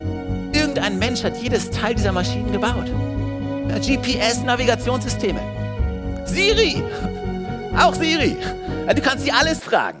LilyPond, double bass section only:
\new Staff \with { instrumentName = "Double bass section" } { \clef bass \time 4/4 \key fis \mixolydian \tempo 4 = 125 fis,,8 fis,,8 fis,,8 fis,,8 fis,,8 fis,,8 fis,,8 fis,,8 | gis,,8 gis,,8 gis,,8 gis,,8 gis,,8 gis,,8 gis,,8 gis,,8 | gis,,8 gis,,8 gis,,8 gis,,8 gis,,8 gis,,8 gis,,8 gis,,8 | fis,,8 fis,,8 fis,,8 fis,,8 fis,,8 fis,,8 fis,,8 fis,,8 |
fis,,8 fis,,8 fis,,8 fis,,8 fis,,8 fis,,8 fis,,8 fis,,8 | }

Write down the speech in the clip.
Irgendein Mensch hat jedes Teil dieser Maschinen gebaut. GPS-Navigationssysteme. Siri. Auch Siri. Du kannst sie alles fragen.